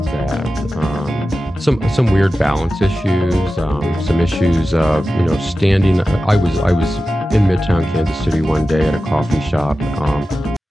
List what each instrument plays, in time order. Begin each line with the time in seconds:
0.03 clean electric guitar G#3, reed electric piano C#4, muted fingered electric bass stroke, shekere
0.07 clean electric guitar C#4 F4, kick, closed hi-hat
0.19 fingered electric bass A#1, clean electric guitar F3
0.28 reed electric piano C#3 G#3 A#3 C4, clean electric guitar A#3, snare, closed hi-hat, shekere
0.44 fingered electric bass A#1, clean electric guitar C#4 F4, closed hi-hat, high conga, shekere
0.55 clean electric guitar G#3, closed hi-hat, shekere
0.68 shekere
0.73 clean electric guitar G#3
0.80 fingered electric bass A#1, clean electric guitar F3 G#3 C#4 F4, kick, snare, open hi-hat, high conga, low conga, shekere
0.93 clean electric guitar G3, muted fingered electric bass stroke, snare, shekere
1.05 fingered electric bass A#2, reed electric piano C#3 G#3 C4, clean electric guitar G#3 C#4 F4, closed hi-hat, high conga, shekere
1.22 clean electric guitar F3
1.30 clean electric guitar C#3 G#3 C#4 F4, kick, snare, closed hi-hat, high conga, shekere
1.45 fingered electric bass F2, kick, shekere
1.56 clean electric guitar D#3, closed hi-hat
1.71 kick, high conga
1.82 fingered electric bass A#1, clean electric guitar C#3 G#3 C#4 F4, open hi-hat, low conga, shekere
1.94 muted fingered electric bass stroke, closed hi-hat, shekere
2.06 fingered electric bass A#1, reed electric piano C#3 G#3 C4, clean electric guitar D#3 G#3 C#4 F4, kick, closed hi-hat, shekere
2.21 muted fingered electric bass stroke, snare
2.31 fingered electric bass A#1, snare, closed hi-hat, shekere
2.45 fingered electric bass A#1, clean electric guitar D#3 C#4 F4, closed hi-hat, high conga, shekere
2.56 reed electric piano G#5, closed hi-hat, shekere
2.69 clean electric guitar F3, reed electric piano A#5, high conga, shekere
2.81 fingered electric bass G#1, clean electric guitar F3 G#3 F4, reed electric piano F5, muted clean electric guitar stroke, kick, open hi-hat, high conga, low conga, shekere
2.95 reed electric piano D#5, closed hi-hat, shekere
3.07 fingered electric bass A#2, clean electric guitar G#3 C#4 F4, reed electric piano F5, closed hi-hat, shekere
3.21 clean electric guitar D#3, reed electric piano C#5, muted fingered electric bass stroke
3.31 fingered electric bass A#1, clean electric guitar G#3 F4, reed electric piano A#4, kick, snare, closed hi-hat, high conga, shekere
3.45 clean electric guitar F3, reed electric piano C#5, snare, shekere
3.57 fingered electric bass G#1, clean electric guitar D#3, reed electric piano G#4, closed hi-hat
3.70 clean electric guitar C#3, reed electric piano F4, kick, high conga
3.81 fingered electric bass F2, clean electric guitar G#3 C#4 F4, reed electric piano G#4, closed hi-hat, low conga, shekere
3.94 clean electric guitar D#3, reed electric piano D#4, closed hi-hat, shekere
3.98 snare
4.04 reed electric piano C#3 G#3 C4 C#4, clean electric guitar G#3 C#4 F4, muted fingered electric bass stroke, kick, closed hi-hat, shekere
4.21 fingered electric bass A#1, clean electric guitar F3
4.29 reed electric piano F3 C#4, clean electric guitar G3, shekere
4.33 snare, closed hi-hat
4.43 fingered electric bass A#1, clean electric guitar C#4 F4, closed hi-hat, high conga, shekere
4.53 shekere
4.57 clean electric guitar G#3, closed hi-hat
4.67 shekere
4.79 fingered electric bass A#1, clean electric guitar F3 G#3 C#4 F4, kick, snare, open hi-hat, high conga, low conga, shekere
4.92 clean electric guitar G3, shekere
4.97 muted fingered electric bass stroke
5.04 fingered electric bass A#2, clean electric guitar G#3 C#4, closed hi-hat, high conga, shekere
5.08 clean electric guitar F4
5.20 clean electric guitar F3
5.28 clean electric guitar C#3, high conga, shekere
5.32 clean electric guitar G#3 C#4 F4, kick, snare, closed hi-hat
5.43 fingered electric bass F2, kick, shekere
5.57 clean electric guitar D#3, closed hi-hat
5.70 muted fingered electric bass stroke, kick, high conga
5.79 fingered electric bass A#1, clean electric guitar C#3 G#3 C#4, open hi-hat, low conga, shekere
5.83 clean electric guitar F4
5.94 muted fingered electric bass stroke, closed hi-hat, shekere
6.05 fingered electric bass A#1, clean electric guitar D#3 G#3 C#4 F4, kick, snare, closed hi-hat, shekere
6.22 muted fingered electric bass stroke
6.28 fingered electric bass A#1, reed electric piano C#3 G#3 E5, snare, closed hi-hat, shekere
6.33 clean electric guitar C#3, reed electric piano C4 G#4 F5
6.44 fingered electric bass A#1, clean electric guitar D#3 F4, closed hi-hat, high conga, shekere
6.48 clean electric guitar C#4
6.55 reed electric piano G#4 F5, closed hi-hat, shekere
6.68 clean electric guitar F3, shekere
6.80 fingered electric bass G#1, clean electric guitar F3 G#3 C#4 F4, reed electric piano G#4 F5, kick, open hi-hat, high conga, low conga, shekere
6.93 snare, closed hi-hat, shekere
7.06 fingered electric bass A#2, clean electric guitar G#3 C#4 F4, reed electric piano F5 G#5, closed hi-hat, shekere
7.19 clean electric guitar D#3, muted fingered electric bass stroke
7.30 fingered electric bass A#1, clean electric guitar G#3 C#4 F4, kick, snare, closed hi-hat, high conga, shekere
7.34 reed electric piano F5 G#5
7.44 clean electric guitar F3, low conga, shekere
7.55 fingered electric bass G#1, clean electric guitar D#3, reed electric piano F5, closed hi-hat
7.59 reed electric piano G#5
7.68 clean electric guitar C#3, kick, high conga
7.80 fingered electric bass F2, clean electric guitar G#3 C#4 F4, reed electric piano F5, closed hi-hat, low conga, shekere
7.94 clean electric guitar D#3, closed hi-hat, shekere
8.05 clean electric guitar G#3 C#4 F4, muted fingered electric bass stroke, kick, closed hi-hat, shekere
8.19 fingered electric bass A#1, clean electric guitar F3, snare
8.31 clean electric guitar G3, snare, closed hi-hat, shekere
8.43 fingered electric bass A#1, clean electric guitar C#4 F4, closed hi-hat, high conga, shekere
8.47 snare
8.54 clean electric guitar G#3, closed hi-hat, shekere
8.68 clean electric guitar A#3, shekere
8.80 fingered electric bass A#1, reed electric piano C#3 G#3 C4, clean electric guitar F3 G#3 C#4 F4, kick, snare, open hi-hat, high conga, low conga, shekere
8.93 clean electric guitar G3, muted fingered electric bass stroke, shekere
9.05 fingered electric bass A#2, clean electric guitar G#3 C#4 F4, closed hi-hat, shekere
9.19 clean electric guitar F3, snare
9.30 clean electric guitar C#3 G#3 C#4 F4, kick, snare, closed hi-hat, high conga, shekere
9.46 fingered electric bass F2, kick, shekere
9.56 clean electric guitar D#3, snare, closed hi-hat
9.70 muted fingered electric bass stroke, kick, high conga
9.80 fingered electric bass A#1, clean electric guitar C#3 G#3 C#4 F4, reed electric piano C#3 G#3 C4, open hi-hat, low conga, shekere
9.95 muted fingered electric bass stroke, closed hi-hat, shekere
10.05 fingered electric bass A#1, clean electric guitar D#3 G#3 C#4 F4, kick, closed hi-hat, shekere
10.20 muted fingered electric bass stroke, snare
10.29 fingered electric bass A#1, clean electric guitar C#3, reed electric piano C#3 G#3 C4 G#4 E5, snare, closed hi-hat, shekere
10.33 reed electric piano F5
10.44 fingered electric bass A#1, clean electric guitar D#3 C#4 F4, closed hi-hat, high conga, shekere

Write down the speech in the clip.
that um, some some weird balance issues, um, some issues of you know standing. I was I was in Midtown Kansas City one day at a coffee shop. Um,